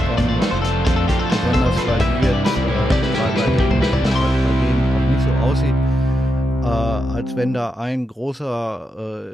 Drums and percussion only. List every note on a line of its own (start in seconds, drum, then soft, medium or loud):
0.18 kick medium
0.18 closed hi-hat medium
0.42 snare loud
0.42 closed hi-hat medium
0.64 closed hi-hat medium
0.87 kick loud
0.87 closed hi-hat medium
1.09 kick medium
1.09 closed hi-hat medium
1.32 snare loud
1.32 closed hi-hat medium
1.54 kick medium
1.54 closed hi-hat medium
1.77 snare soft
1.77 closed hi-hat medium
2.00 kick loud
2.00 closed hi-hat medium
2.23 kick medium
2.23 closed hi-hat medium
2.46 snare loud
2.46 closed hi-hat medium
2.68 high tom medium
2.79 high tom medium
2.90 kick loud
2.90 snare medium
3.02 snare medium
3.14 snare medium
3.25 mid tom medium
3.37 snare medium
3.48 mid tom medium
3.59 kick medium
3.71 floor tom medium
3.83 snare medium
3.93 floor tom medium
4.04 snare loud
4.04 open hi-hat medium